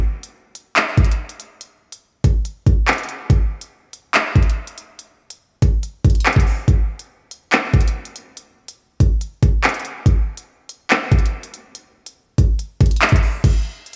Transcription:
0.23 closed hi-hat medium
0.55 closed hi-hat medium
0.76 clap loud
0.76 closed hi-hat medium
0.97 kick medium
0.97 closed hi-hat soft
1.04 closed hi-hat medium
1.12 closed hi-hat medium
1.29 closed hi-hat medium
1.40 closed hi-hat medium
1.61 closed hi-hat medium
1.92 closed hi-hat medium
2.24 kick loud
2.24 closed hi-hat medium
2.45 closed hi-hat medium
2.67 kick loud
2.67 closed hi-hat medium
2.88 clap loud
2.88 closed hi-hat medium
2.93 closed hi-hat medium
2.98 closed hi-hat medium
3.03 closed hi-hat medium
3.09 closed hi-hat medium
3.30 kick loud
3.30 closed hi-hat medium
3.61 closed hi-hat medium
3.93 closed hi-hat medium
4.14 clap loud
4.14 closed hi-hat medium
4.36 kick loud
4.36 closed hi-hat soft
4.43 closed hi-hat medium
4.50 closed hi-hat medium
4.67 closed hi-hat medium
4.78 closed hi-hat medium
4.99 closed hi-hat medium
5.30 closed hi-hat medium
5.62 kick loud
5.62 closed hi-hat medium
5.83 closed hi-hat medium
6.05 kick loud
6.05 closed hi-hat medium
6.10 closed hi-hat medium
6.15 closed hi-hat medium
6.20 closed hi-hat medium
6.26 clap loud
6.26 closed hi-hat medium
6.33 kick loud
6.33 closed hi-hat medium
6.40 closed hi-hat medium
6.47 open hi-hat medium
6.68 kick loud
6.68 closed hi-hat medium
6.99 closed hi-hat medium
7.31 closed hi-hat medium
7.52 clap loud
7.52 closed hi-hat medium
7.74 kick loud
7.74 closed hi-hat soft
7.81 closed hi-hat medium
7.88 closed hi-hat medium
8.05 closed hi-hat medium
8.16 closed hi-hat medium
8.37 closed hi-hat medium
8.68 closed hi-hat medium
9.00 kick loud
9.00 closed hi-hat medium
9.21 closed hi-hat medium
9.43 kick loud
9.43 closed hi-hat medium
9.64 clap loud
9.64 closed hi-hat medium
9.69 closed hi-hat medium
9.74 closed hi-hat medium
9.80 closed hi-hat medium
9.85 closed hi-hat medium
10.06 kick loud
10.06 closed hi-hat medium
10.37 closed hi-hat medium
10.69 closed hi-hat medium
10.90 clap loud
10.90 closed hi-hat medium
11.12 kick loud
11.12 closed hi-hat soft
11.19 closed hi-hat medium
11.26 closed hi-hat medium
11.43 closed hi-hat medium
11.54 closed hi-hat medium
11.75 closed hi-hat medium
12.06 closed hi-hat medium
12.38 kick loud
12.38 closed hi-hat medium
12.59 closed hi-hat medium
12.81 kick loud
12.81 closed hi-hat medium
12.86 closed hi-hat medium
12.91 closed hi-hat medium
12.96 closed hi-hat medium
13.02 clap loud
13.02 closed hi-hat medium
13.09 kick loud
13.09 closed hi-hat medium
13.16 closed hi-hat medium
13.23 open hi-hat medium
13.44 kick loud
13.44 closed hi-hat medium
13.44 crash loud
13.86 closed hi-hat soft

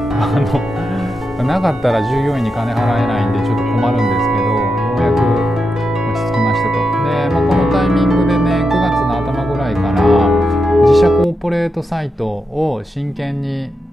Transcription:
0.00 0.15 B1 medium
0.00 0.53 C#4 medium
0.00 0.14 D4 medium
0.00 0.31 A4 medium
0.00 0.14 B4 medium
0.00 0.53 C#5 medium
0.00 0.15 D5 medium
0.00 3.79 E5 medium
0.00 1.89 A5 medium
0.00 0.14 B5 medium
0.10 2.76 A1 medium
0.10 0.75 F#5 medium
0.32 1.20 A4 medium
0.54 2.33 C#4 medium
0.54 0.97 C#5 medium
0.76 1.67 F#5 medium
0.98 1.43 C#5 medium
1.21 2.11 A4 medium
1.44 2.33 C#5 medium
1.68 2.54 F#5 medium
1.90 5.19 A5 medium
2.13 5.19 A4 soft
2.34 2.97 C#4 medium
2.34 3.56 C#5 medium
2.55 3.77 F#5 medium
2.77 5.16 A1 medium
2.98 4.76 C#4 medium
3.18 4.56 F#4 medium
3.38 4.36 B4 medium
3.58 4.18 C#5 medium
3.78 5.19 F#5 medium
3.98 6.33 B5 loud
4.19 5.94 C#5 medium
4.38 5.75 B4 medium
4.57 5.18 F#4 medium
4.77 5.35 C#4 medium
4.97 5.19 E2 medium
5.17 7.53 A1 medium
5.36 7.10 C#4 medium
5.56 6.92 E4 medium
5.76 6.72 B4 medium
5.95 6.52 C#5 medium
6.15 8.49 E5 medium
6.34 10.24 B5 loud
6.54 10.44 C#5 medium
6.73 10.63 B4 medium
6.93 7.88 E4 medium
7.11 11.01 C#4 medium
7.30 7.53 E2 medium
7.51 10.00 B1 medium
7.71 9.53 D4 medium
7.90 9.33 E4 medium
8.10 9.12 A4 medium
8.30 8.91 D5 medium
8.51 11.04 E5 medium
8.70 10.00 A5 loud
8.92 10.82 D5 medium
9.13 10.00 A4 medium
9.34 10.40 E4 medium
9.55 10.18 D4 medium
9.75 10.00 F#2 medium
9.97 11.24 E1 medium
9.97 11.24 E2 medium
10.19 11.24 D4 medium
10.42 11.24 E4 medium
10.63 11.24 G#4 medium
10.83 11.24 D5 medium
11.05 11.24 E5 medium

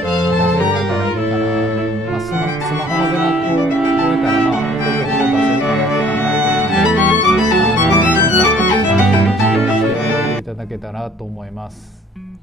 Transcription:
0.04 0.62 F2 medium
0.04 0.62 A4 soft
0.04 0.62 C5 medium
0.04 0.31 F5 medium
0.32 0.59 A5 medium
0.60 1.18 G2 soft
0.60 0.91 G4 soft
0.60 1.17 A#4 soft
0.60 0.74 A#5 medium
0.76 0.81 F5 medium
0.89 1.19 F4 soft
0.89 1.03 D5 medium
1.03 1.17 A#4 medium
1.18 2.11 A2 soft
1.18 1.71 E4 soft
1.18 2.03 A4 soft
1.18 2.03 C#5 medium
1.77 1.85 E4 soft
2.06 2.33 F4 soft
2.32 2.82 D3 medium
2.32 2.45 F#5 medium
2.48 2.53 G5 medium
2.61 2.89 D4 soft
2.61 2.89 F#4 soft
2.61 2.66 A5 medium
2.74 2.87 C#6 soft
2.88 3.38 D3 soft
2.88 3.16 E4 soft
2.88 3.16 G4 soft
2.88 3.01 B5 medium
3.02 3.14 G5 medium
3.15 3.44 E4 soft
3.15 3.44 G4 soft
3.15 3.23 F#5 medium
3.42 3.93 C#3 medium
3.42 3.57 E5 medium
3.57 3.63 D5 medium
3.70 4.25 E4 soft
3.70 4.25 G4 soft
3.70 3.76 E5 medium
3.84 3.90 G5 soft
3.98 4.47 C#3 medium
3.98 4.06 A5 medium
4.25 4.53 E4 soft
4.25 4.53 G4 soft
4.25 4.39 G5 medium
4.39 4.45 E5 medium
4.52 5.02 D3 medium
4.52 4.79 A3 soft
4.52 4.81 F#4 soft
4.52 4.60 F#5 medium
4.79 5.07 A3 soft
4.79 5.07 F#4 soft
4.79 5.05 G5 medium
5.06 5.56 C#3 medium
5.06 5.33 A3 soft
5.06 5.34 G4 soft
5.06 5.22 A5 medium
5.20 5.34 F#5 medium
5.34 5.61 A3 soft
5.34 5.60 G4 soft
5.34 5.62 E5 medium
5.61 6.11 D3 medium
5.61 5.89 A3 soft
5.61 5.89 F#4 soft
5.61 5.75 D5 medium
5.76 5.89 C#5 medium
5.89 6.43 A3 medium
5.89 6.43 F#4 soft
5.89 6.03 D5 medium
6.04 6.18 E5 medium
6.17 6.65 D3 medium
6.17 6.70 F#5 medium
6.44 6.71 A3 medium
6.44 6.71 F#4 soft
6.70 7.20 E2 medium
6.70 6.86 G3 medium
6.70 6.85 G4 medium
6.70 6.84 A5 medium
6.84 6.99 A3 medium
6.84 6.99 A4 medium
6.84 6.90 B5 medium
6.97 7.13 G3 medium
6.97 7.12 G4 medium
6.97 7.24 C#6 medium
7.11 7.23 A3 medium
7.11 7.24 A4 medium
7.24 7.72 D2 medium
7.24 7.39 F#3 medium
7.24 7.41 F#4 medium
7.24 7.30 D6 loud
7.38 7.52 A3 medium
7.38 7.54 A4 medium
7.38 7.53 B5 medium
7.51 7.65 F#3 medium
7.51 7.68 F#4 medium
7.51 7.76 A5 medium
7.64 7.76 A3 medium
7.64 7.78 A4 medium
7.76 8.26 E2 medium
7.76 7.91 E3 medium
7.76 7.94 G4 medium
7.76 7.82 C#6 loud
7.90 8.04 G3 medium
7.90 8.07 E4 medium
7.90 8.03 D6 medium
8.03 8.18 E3 medium
8.03 8.22 G4 medium
8.03 8.17 E6 medium
8.16 8.30 G3 soft
8.16 8.30 G6 medium
8.20 8.32 E4 medium
8.30 8.79 D2 medium
8.30 8.46 F#3 medium
8.30 8.47 F#4 medium
8.30 8.44 F#6 loud
8.44 8.60 A3 medium
8.44 8.61 A4 medium
8.44 8.50 D6 medium
8.57 8.74 F#3 medium
8.57 8.75 F#4 medium
8.57 8.73 C#6 medium
8.72 8.86 A3 medium
8.72 8.85 A4 medium
8.72 8.83 G5 medium
8.84 9.34 G2 medium
8.84 9.02 G3 medium
8.84 9.01 E4 medium
8.84 8.90 E5 medium
8.98 9.15 B3 medium
8.98 9.15 G4 medium
8.98 9.04 F#5 medium
9.12 9.29 G3 medium
9.12 9.27 E4 medium
9.12 9.20 G5 medium
9.26 9.41 B3 soft
9.26 9.40 G4 soft
9.39 9.90 A2 medium
9.39 9.57 E4 soft
9.39 9.56 G4 soft
9.39 9.47 A5 medium
9.55 9.71 C#4 soft
9.55 9.69 A4 soft
9.67 9.85 E4 soft
9.67 9.83 G4 soft
9.67 9.82 E5 medium
9.82 9.97 C#4 soft
9.82 9.96 A4 soft
9.82 9.96 C#5 medium
9.96 10.39 D3 medium
9.96 10.12 A3 soft
9.96 10.12 F#4 soft
9.96 10.39 D5 medium
10.10 10.27 D4 soft
10.10 10.26 A4 soft
10.24 10.39 A3 soft
10.24 10.39 F#4 soft

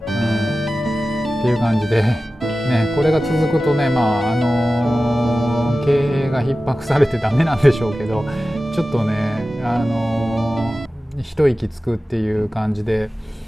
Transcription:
0.00 0.10 E3 soft
0.00 0.11 C#5 medium
0.07 2.39 G2 medium
0.07 2.18 D5 loud
0.07 0.69 G5 loud
0.47 2.00 D3 medium
0.67 0.84 B5 medium
0.85 2.39 A3 medium
0.85 1.26 B5 medium
1.25 2.39 D4 medium
1.25 1.49 A5 medium
1.47 1.58 B5 medium
1.56 1.67 A5 medium
1.65 1.75 G5 medium
1.73 1.83 A5 medium
1.82 2.22 G5 medium
2.41 4.79 A2 medium
2.41 4.86 B4 medium
2.41 3.04 E5 loud
2.82 4.39 E3 medium
3.02 3.21 F#5 medium
3.21 4.79 C#4 medium
3.21 3.54 F#5 medium
3.54 3.62 F#5 medium
3.61 4.80 E4 medium
3.61 4.23 E5 medium
4.21 4.43 F#5 medium
4.41 4.82 E5 medium
4.83 7.27 D2 medium
4.83 6.90 A4 medium
4.83 6.44 D5 medium
5.24 6.85 A2 soft
5.66 7.27 D3 medium
6.07 7.28 F#3 soft
6.48 7.27 E5 medium
6.87 6.98 E5 medium
6.96 7.05 D5 medium
7.03 7.32 E5 medium
7.31 9.72 D2 medium
7.31 7.94 D5 medium
7.72 9.32 A2 soft
7.92 8.15 B4 medium
8.14 8.94 D3 soft
8.14 8.58 C#5 medium
8.54 9.72 A3 soft
8.54 8.96 D5 medium
8.96 9.74 D3 soft
8.96 9.39 D5 medium
9.37 9.76 F#3 soft
9.37 9.78 B4 medium
9.76 10.86 C#2 medium
9.76 10.39 C#5 medium
10.18 10.86 A2 soft
10.37 10.58 D5 medium
10.57 10.86 C#3 medium
10.57 10.86 E5 medium

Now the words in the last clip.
うん。っていう感じでね、これが続くとね、まああのー、経営が逼迫されてダメなんでしょうけどちょっとね、あのー、一息つくっていう感じで、